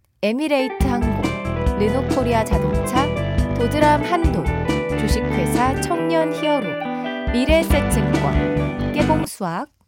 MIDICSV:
0, 0, Header, 1, 6, 480
1, 0, Start_track
1, 0, Tempo, 431034
1, 900, Time_signature, 4, 2, 24, 8
1, 10295, End_track
2, 0, Start_track
2, 0, Title_t, "Clean electric guitar"
2, 0, Program_c, 0, 27
2, 662, Note_on_c, 0, 69, 65
2, 772, Note_off_c, 0, 69, 0
2, 777, Note_on_c, 0, 67, 61
2, 878, Note_off_c, 0, 67, 0
2, 891, Note_on_c, 0, 67, 65
2, 1129, Note_off_c, 0, 67, 0
2, 1133, Note_on_c, 0, 69, 65
2, 1362, Note_off_c, 0, 69, 0
2, 1367, Note_on_c, 0, 72, 66
2, 1706, Note_off_c, 0, 72, 0
2, 1740, Note_on_c, 0, 71, 70
2, 2784, Note_off_c, 0, 71, 0
2, 2798, Note_on_c, 0, 71, 69
2, 3158, Note_off_c, 0, 71, 0
2, 3162, Note_on_c, 0, 72, 69
2, 3290, Note_off_c, 0, 72, 0
2, 3290, Note_on_c, 0, 71, 73
2, 3514, Note_off_c, 0, 71, 0
2, 3518, Note_on_c, 0, 74, 73
2, 4461, Note_off_c, 0, 74, 0
2, 4465, Note_on_c, 0, 69, 73
2, 4587, Note_off_c, 0, 69, 0
2, 4587, Note_on_c, 0, 67, 67
2, 4688, Note_off_c, 0, 67, 0
2, 4701, Note_on_c, 0, 67, 77
2, 4947, Note_off_c, 0, 67, 0
2, 4952, Note_on_c, 0, 69, 72
2, 5175, Note_off_c, 0, 69, 0
2, 5180, Note_on_c, 0, 71, 77
2, 5529, Note_off_c, 0, 71, 0
2, 5534, Note_on_c, 0, 69, 75
2, 5662, Note_off_c, 0, 69, 0
2, 5667, Note_on_c, 0, 71, 77
2, 5902, Note_off_c, 0, 71, 0
2, 5906, Note_on_c, 0, 69, 78
2, 6366, Note_off_c, 0, 69, 0
2, 6392, Note_on_c, 0, 67, 72
2, 6617, Note_on_c, 0, 71, 78
2, 6652, Note_off_c, 0, 67, 0
2, 7098, Note_off_c, 0, 71, 0
2, 7102, Note_on_c, 0, 74, 82
2, 7342, Note_off_c, 0, 74, 0
2, 7367, Note_on_c, 0, 74, 82
2, 7583, Note_off_c, 0, 74, 0
2, 7588, Note_on_c, 0, 79, 94
2, 7839, Note_off_c, 0, 79, 0
2, 7843, Note_on_c, 0, 76, 81
2, 8297, Note_off_c, 0, 76, 0
2, 8584, Note_on_c, 0, 74, 81
2, 9077, Note_off_c, 0, 74, 0
2, 9092, Note_on_c, 0, 76, 78
2, 9323, Note_off_c, 0, 76, 0
2, 9347, Note_on_c, 0, 71, 72
2, 9571, Note_off_c, 0, 71, 0
2, 9577, Note_on_c, 0, 74, 81
2, 10008, Note_off_c, 0, 74, 0
2, 10295, End_track
3, 0, Start_track
3, 0, Title_t, "Overdriven electric guitar"
3, 0, Program_c, 1, 29
3, 899, Note_on_c, 1, 55, 63
3, 1128, Note_on_c, 1, 64, 53
3, 1379, Note_on_c, 1, 74, 60
3, 1608, Note_off_c, 1, 64, 0
3, 1613, Note_on_c, 1, 64, 55
3, 1850, Note_on_c, 1, 59, 61
3, 2091, Note_on_c, 1, 71, 57
3, 2319, Note_off_c, 1, 64, 0
3, 2323, Note_on_c, 1, 64, 60
3, 2553, Note_off_c, 1, 71, 0
3, 2557, Note_on_c, 1, 71, 54
3, 2793, Note_off_c, 1, 55, 0
3, 2798, Note_on_c, 1, 55, 66
3, 3034, Note_off_c, 1, 64, 0
3, 3038, Note_on_c, 1, 64, 55
3, 3072, Note_off_c, 1, 74, 0
3, 3297, Note_on_c, 1, 74, 64
3, 3530, Note_off_c, 1, 64, 0
3, 3534, Note_on_c, 1, 64, 57
3, 3764, Note_off_c, 1, 59, 0
3, 3768, Note_on_c, 1, 59, 62
3, 4012, Note_off_c, 1, 71, 0
3, 4017, Note_on_c, 1, 71, 59
3, 4238, Note_off_c, 1, 64, 0
3, 4243, Note_on_c, 1, 64, 55
3, 4495, Note_off_c, 1, 71, 0
3, 4500, Note_on_c, 1, 71, 55
3, 4739, Note_off_c, 1, 55, 0
3, 4743, Note_on_c, 1, 52, 67
3, 4777, Note_off_c, 1, 74, 0
3, 4986, Note_off_c, 1, 64, 0
3, 4990, Note_on_c, 1, 62, 54
3, 5228, Note_on_c, 1, 74, 62
3, 5478, Note_off_c, 1, 62, 0
3, 5482, Note_on_c, 1, 62, 57
3, 5708, Note_off_c, 1, 59, 0
3, 5713, Note_on_c, 1, 59, 64
3, 5944, Note_off_c, 1, 71, 0
3, 5948, Note_on_c, 1, 67, 58
3, 6184, Note_off_c, 1, 62, 0
3, 6188, Note_on_c, 1, 62, 60
3, 6222, Note_off_c, 1, 52, 0
3, 6420, Note_off_c, 1, 67, 0
3, 6433, Note_on_c, 1, 67, 55
3, 6672, Note_on_c, 1, 52, 68
3, 6706, Note_off_c, 1, 74, 0
3, 6903, Note_off_c, 1, 62, 0
3, 6905, Note_off_c, 1, 59, 0
3, 6917, Note_on_c, 1, 62, 58
3, 7163, Note_on_c, 1, 74, 65
3, 7383, Note_off_c, 1, 62, 0
3, 7396, Note_on_c, 1, 62, 55
3, 7626, Note_off_c, 1, 67, 0
3, 7629, Note_on_c, 1, 59, 64
3, 7861, Note_on_c, 1, 67, 61
3, 7866, Note_off_c, 1, 52, 0
3, 8097, Note_off_c, 1, 62, 0
3, 8110, Note_on_c, 1, 62, 61
3, 8340, Note_off_c, 1, 67, 0
3, 8343, Note_on_c, 1, 55, 55
3, 8345, Note_off_c, 1, 59, 0
3, 8345, Note_off_c, 1, 62, 0
3, 8352, Note_off_c, 1, 74, 0
3, 8567, Note_off_c, 1, 55, 0
3, 8569, Note_on_c, 1, 43, 80
3, 8576, Note_on_c, 1, 50, 87
3, 8580, Note_on_c, 1, 55, 80
3, 8596, Note_on_c, 1, 59, 88
3, 8601, Note_on_c, 1, 62, 97
3, 8801, Note_off_c, 1, 62, 0
3, 8806, Note_on_c, 1, 62, 64
3, 8823, Note_off_c, 1, 59, 0
3, 8828, Note_on_c, 1, 59, 61
3, 8839, Note_off_c, 1, 55, 0
3, 8843, Note_on_c, 1, 55, 49
3, 9018, Note_off_c, 1, 50, 0
3, 9032, Note_on_c, 1, 50, 66
3, 9044, Note_off_c, 1, 55, 0
3, 9048, Note_on_c, 1, 55, 68
3, 9055, Note_off_c, 1, 59, 0
3, 9059, Note_on_c, 1, 59, 76
3, 9067, Note_off_c, 1, 62, 0
3, 9071, Note_on_c, 1, 62, 70
3, 9289, Note_off_c, 1, 62, 0
3, 9293, Note_on_c, 1, 62, 60
3, 9307, Note_off_c, 1, 59, 0
3, 9312, Note_on_c, 1, 59, 54
3, 9318, Note_off_c, 1, 55, 0
3, 9323, Note_on_c, 1, 55, 49
3, 9527, Note_off_c, 1, 50, 0
3, 9990, Note_off_c, 1, 43, 0
3, 9995, Note_on_c, 1, 43, 80
3, 10003, Note_on_c, 1, 50, 84
3, 10007, Note_off_c, 1, 55, 0
3, 10011, Note_on_c, 1, 55, 86
3, 10015, Note_off_c, 1, 59, 0
3, 10019, Note_on_c, 1, 59, 85
3, 10025, Note_off_c, 1, 62, 0
3, 10029, Note_on_c, 1, 62, 85
3, 10231, Note_off_c, 1, 62, 0
3, 10235, Note_on_c, 1, 62, 58
3, 10250, Note_off_c, 1, 59, 0
3, 10255, Note_on_c, 1, 59, 53
3, 10260, Note_off_c, 1, 55, 0
3, 10295, Note_off_c, 1, 43, 0
3, 10295, Note_off_c, 1, 50, 0
3, 10295, Note_off_c, 1, 59, 0
3, 10295, Note_off_c, 1, 62, 0
3, 10295, End_track
4, 0, Start_track
4, 0, Title_t, "Overdriven electric guitar"
4, 0, Program_c, 2, 29
4, 8589, Note_on_c, 2, 52, 64
4, 8828, Note_on_c, 2, 59, 62
4, 9055, Note_on_c, 2, 67, 66
4, 9310, Note_on_c, 2, 62, 64
4, 9548, Note_off_c, 2, 67, 0
4, 9552, Note_on_c, 2, 67, 69
4, 9785, Note_off_c, 2, 59, 0
4, 9790, Note_on_c, 2, 59, 66
4, 10020, Note_off_c, 2, 52, 0
4, 10024, Note_on_c, 2, 52, 65
4, 10272, Note_off_c, 2, 59, 0
4, 10295, Note_off_c, 2, 52, 0
4, 10295, Note_off_c, 2, 62, 0
4, 10295, Note_off_c, 2, 67, 0
4, 10295, End_track
5, 0, Start_track
5, 0, Title_t, "Picked electric bass"
5, 0, Program_c, 3, 34
5, 901, Note_on_c, 3, 31, 82
5, 995, Note_off_c, 3, 31, 0
5, 1140, Note_on_c, 3, 31, 79
5, 1328, Note_off_c, 3, 31, 0
5, 1370, Note_on_c, 3, 28, 69
5, 1468, Note_off_c, 3, 28, 0
5, 1617, Note_on_c, 3, 28, 73
5, 1805, Note_off_c, 3, 28, 0
5, 1983, Note_on_c, 3, 28, 69
5, 2357, Note_off_c, 3, 28, 0
5, 2457, Note_on_c, 3, 31, 69
5, 2551, Note_off_c, 3, 31, 0
5, 2565, Note_on_c, 3, 28, 75
5, 2663, Note_off_c, 3, 28, 0
5, 2809, Note_on_c, 3, 38, 79
5, 3000, Note_off_c, 3, 38, 0
5, 3048, Note_on_c, 3, 31, 68
5, 3145, Note_off_c, 3, 31, 0
5, 3289, Note_on_c, 3, 28, 80
5, 3480, Note_off_c, 3, 28, 0
5, 3533, Note_on_c, 3, 31, 70
5, 3816, Note_off_c, 3, 31, 0
5, 3890, Note_on_c, 3, 31, 70
5, 4175, Note_off_c, 3, 31, 0
5, 4246, Note_on_c, 3, 35, 76
5, 4438, Note_off_c, 3, 35, 0
5, 4724, Note_on_c, 3, 28, 86
5, 4822, Note_off_c, 3, 28, 0
5, 4969, Note_on_c, 3, 28, 85
5, 5160, Note_off_c, 3, 28, 0
5, 5223, Note_on_c, 3, 38, 75
5, 5314, Note_off_c, 3, 38, 0
5, 5456, Note_on_c, 3, 38, 72
5, 5644, Note_off_c, 3, 38, 0
5, 5817, Note_on_c, 3, 38, 74
5, 6194, Note_off_c, 3, 38, 0
5, 6295, Note_on_c, 3, 28, 75
5, 6390, Note_off_c, 3, 28, 0
5, 6417, Note_on_c, 3, 38, 75
5, 6510, Note_off_c, 3, 38, 0
5, 8583, Note_on_c, 3, 31, 83
5, 8770, Note_off_c, 3, 31, 0
5, 8822, Note_on_c, 3, 38, 79
5, 9388, Note_off_c, 3, 38, 0
5, 9535, Note_on_c, 3, 38, 93
5, 9632, Note_off_c, 3, 38, 0
5, 9783, Note_on_c, 3, 31, 76
5, 9877, Note_off_c, 3, 31, 0
5, 10021, Note_on_c, 3, 31, 80
5, 10211, Note_off_c, 3, 31, 0
5, 10295, End_track
6, 0, Start_track
6, 0, Title_t, "Drums"
6, 897, Note_on_c, 9, 36, 83
6, 897, Note_on_c, 9, 42, 67
6, 1008, Note_off_c, 9, 36, 0
6, 1009, Note_off_c, 9, 42, 0
6, 1138, Note_on_c, 9, 36, 57
6, 1140, Note_on_c, 9, 42, 44
6, 1249, Note_off_c, 9, 36, 0
6, 1251, Note_off_c, 9, 42, 0
6, 1373, Note_on_c, 9, 42, 74
6, 1384, Note_on_c, 9, 38, 92
6, 1484, Note_off_c, 9, 42, 0
6, 1495, Note_off_c, 9, 38, 0
6, 1612, Note_on_c, 9, 42, 52
6, 1723, Note_off_c, 9, 42, 0
6, 1853, Note_on_c, 9, 36, 92
6, 1855, Note_on_c, 9, 42, 73
6, 1965, Note_off_c, 9, 36, 0
6, 1966, Note_off_c, 9, 42, 0
6, 2097, Note_on_c, 9, 42, 53
6, 2209, Note_off_c, 9, 42, 0
6, 2336, Note_on_c, 9, 42, 73
6, 2347, Note_on_c, 9, 38, 87
6, 2447, Note_off_c, 9, 42, 0
6, 2458, Note_off_c, 9, 38, 0
6, 2578, Note_on_c, 9, 42, 51
6, 2689, Note_off_c, 9, 42, 0
6, 2813, Note_on_c, 9, 36, 89
6, 2820, Note_on_c, 9, 42, 68
6, 2925, Note_off_c, 9, 36, 0
6, 2931, Note_off_c, 9, 42, 0
6, 3051, Note_on_c, 9, 36, 60
6, 3055, Note_on_c, 9, 42, 47
6, 3162, Note_off_c, 9, 36, 0
6, 3166, Note_off_c, 9, 42, 0
6, 3287, Note_on_c, 9, 42, 69
6, 3298, Note_on_c, 9, 38, 94
6, 3398, Note_off_c, 9, 42, 0
6, 3409, Note_off_c, 9, 38, 0
6, 3525, Note_on_c, 9, 42, 51
6, 3637, Note_off_c, 9, 42, 0
6, 3766, Note_on_c, 9, 36, 94
6, 3767, Note_on_c, 9, 42, 69
6, 3877, Note_off_c, 9, 36, 0
6, 3878, Note_off_c, 9, 42, 0
6, 4005, Note_on_c, 9, 42, 48
6, 4116, Note_off_c, 9, 42, 0
6, 4247, Note_on_c, 9, 42, 68
6, 4258, Note_on_c, 9, 38, 91
6, 4358, Note_off_c, 9, 42, 0
6, 4369, Note_off_c, 9, 38, 0
6, 4485, Note_on_c, 9, 42, 50
6, 4597, Note_off_c, 9, 42, 0
6, 4725, Note_on_c, 9, 36, 93
6, 4726, Note_on_c, 9, 42, 66
6, 4836, Note_off_c, 9, 36, 0
6, 4838, Note_off_c, 9, 42, 0
6, 4966, Note_on_c, 9, 36, 57
6, 4967, Note_on_c, 9, 42, 46
6, 5077, Note_off_c, 9, 36, 0
6, 5078, Note_off_c, 9, 42, 0
6, 5212, Note_on_c, 9, 42, 70
6, 5223, Note_on_c, 9, 38, 87
6, 5323, Note_off_c, 9, 42, 0
6, 5334, Note_off_c, 9, 38, 0
6, 5447, Note_on_c, 9, 42, 53
6, 5558, Note_off_c, 9, 42, 0
6, 5688, Note_on_c, 9, 36, 92
6, 5689, Note_on_c, 9, 42, 77
6, 5799, Note_off_c, 9, 36, 0
6, 5800, Note_off_c, 9, 42, 0
6, 5934, Note_on_c, 9, 42, 54
6, 6045, Note_off_c, 9, 42, 0
6, 6168, Note_on_c, 9, 42, 73
6, 6179, Note_on_c, 9, 38, 96
6, 6279, Note_off_c, 9, 42, 0
6, 6290, Note_off_c, 9, 38, 0
6, 6414, Note_on_c, 9, 42, 54
6, 6526, Note_off_c, 9, 42, 0
6, 8098, Note_on_c, 9, 36, 46
6, 8209, Note_off_c, 9, 36, 0
6, 8339, Note_on_c, 9, 36, 66
6, 8450, Note_off_c, 9, 36, 0
6, 8481, Note_on_c, 9, 38, 69
6, 8577, Note_on_c, 9, 49, 78
6, 8579, Note_on_c, 9, 36, 99
6, 8592, Note_off_c, 9, 38, 0
6, 8689, Note_off_c, 9, 49, 0
6, 8690, Note_off_c, 9, 36, 0
6, 8817, Note_on_c, 9, 36, 66
6, 8929, Note_off_c, 9, 36, 0
6, 9053, Note_on_c, 9, 46, 48
6, 9064, Note_on_c, 9, 38, 100
6, 9164, Note_off_c, 9, 46, 0
6, 9175, Note_off_c, 9, 38, 0
6, 9296, Note_on_c, 9, 36, 77
6, 9408, Note_off_c, 9, 36, 0
6, 9543, Note_on_c, 9, 46, 47
6, 9654, Note_off_c, 9, 46, 0
6, 10015, Note_on_c, 9, 46, 49
6, 10026, Note_on_c, 9, 38, 98
6, 10127, Note_off_c, 9, 46, 0
6, 10138, Note_off_c, 9, 38, 0
6, 10295, End_track
0, 0, End_of_file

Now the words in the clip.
에미레이트 항공, 르노코리아 자동차, 도드람 한돈, 주식회사 청년 히어로, 미래에셋증권, 깨봉수학,